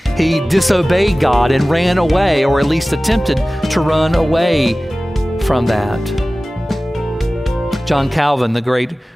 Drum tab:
HH |xxxxxxxo|xxxxxxxo|xxxxxxxo|xxxxxxxo|
SD |--o---o-|--o---o-|--o---o-|--o---o-|
BD |o---oo--|o---oo--|o---oo--|o---oo--|